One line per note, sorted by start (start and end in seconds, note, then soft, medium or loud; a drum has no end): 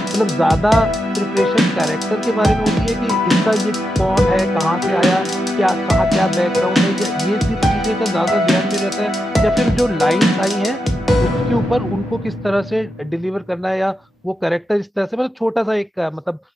0.00 11.04 G3 medium
0.00 11.04 B3 medium
0.00 11.04 E4 medium
0.00 0.63 B4 medium
0.00 11.04 B4 medium
0.00 4.16 E5 medium
0.00 downlifter medium
0.07 closed hi-hat medium
0.11 closed hi-hat medium
0.14 closed hi-hat medium
0.29 closed hi-hat medium
0.50 kick medium
0.50 closed hi-hat medium
0.72 0.89 E5 loud
0.72 kick loud
0.72 closed hi-hat medium
0.94 closed hi-hat soft
1.15 closed hi-hat medium
1.37 2.36 B4 medium
1.37 closed hi-hat soft
1.58 snare loud
1.58 clap medium
1.58 closed hi-hat medium
1.80 closed hi-hat soft
1.84 closed hi-hat medium
1.87 closed hi-hat medium
2.02 closed hi-hat medium
2.23 closed hi-hat soft
2.45 2.61 G5 loud
2.45 kick loud
2.45 closed hi-hat medium
2.66 snare medium
2.66 closed hi-hat medium
2.77 kick medium
2.88 closed hi-hat medium
3.09 4.09 B5 medium
3.09 closed hi-hat soft
3.31 snare loud
3.31 clap medium
3.31 closed hi-hat medium
3.53 closed hi-hat soft
3.56 closed hi-hat medium
3.60 closed hi-hat medium
3.74 closed hi-hat medium
3.96 kick medium
3.96 closed hi-hat soft
4.17 4.34 B4 loud
4.17 11.06 F#5 medium
4.17 kick loud
4.17 closed hi-hat medium
4.39 closed hi-hat medium
4.60 closed hi-hat medium
4.82 5.81 G4 medium
4.82 closed hi-hat soft
5.04 snare loud
5.04 clap medium
5.04 closed hi-hat medium
5.25 closed hi-hat soft
5.29 closed hi-hat medium
5.32 closed hi-hat medium
5.47 closed hi-hat medium
5.68 closed hi-hat medium
5.90 6.07 E5 loud
5.90 kick loud
5.90 closed hi-hat medium
6.12 snare medium
6.12 closed hi-hat soft
6.33 closed hi-hat medium
6.55 7.54 B4 medium
6.55 closed hi-hat medium
6.76 snare loud
6.76 clap medium
6.76 closed hi-hat medium
6.98 closed hi-hat soft
7.01 closed hi-hat medium
7.05 closed hi-hat medium
7.20 closed hi-hat medium
7.41 kick medium
7.41 closed hi-hat medium
7.63 7.80 G5 loud
7.63 kick loud
7.63 closed hi-hat medium
7.84 closed hi-hat medium
8.06 closed hi-hat medium
8.27 9.27 E5 medium
8.27 closed hi-hat medium
8.49 snare loud
8.49 clap medium
8.49 closed hi-hat medium
8.71 closed hi-hat soft
8.74 closed hi-hat medium
8.78 closed hi-hat medium
8.92 closed hi-hat medium
9.14 closed hi-hat medium
9.35 9.52 E5 loud
9.35 kick loud
9.35 closed hi-hat medium
9.57 snare medium
9.57 closed hi-hat medium
9.68 kick medium
9.78 closed hi-hat medium
10.00 10.99 B4 medium
10.00 closed hi-hat medium
10.11 closed hi-hat soft
10.22 snare loud
10.22 clap medium
10.22 closed hi-hat medium
10.43 closed hi-hat medium
10.47 closed hi-hat medium
10.50 closed hi-hat medium
10.65 closed hi-hat medium
10.86 kick medium
10.86 closed hi-hat medium
11.08 11.28 G3 medium
11.08 11.28 B3 medium
11.08 11.28 E4 medium
11.08 11.28 B4 medium
11.08 11.24 B4 medium
11.08 11.28 E5 medium
11.08 kick loud
11.08 open hi-hat medium
11.08 impact medium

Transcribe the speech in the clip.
मतलब ज़्यादा प्रिपरेशन कैरेक्टर के बारे में होती है कि इसका ये कौन है, कहाँ से आया, क्या, कहाँ क्या बैकग्राउंड है, या ये सिर्फ़ चीज़ें का ज़्यादा ध्यान में रहता है, या फिर जो लाइन्स आई हैं उसके ऊपर उनको किस तरह से डिलीवर करना है या वो करेक्टर इस तरह से मतलब छोटा सा एक मतलब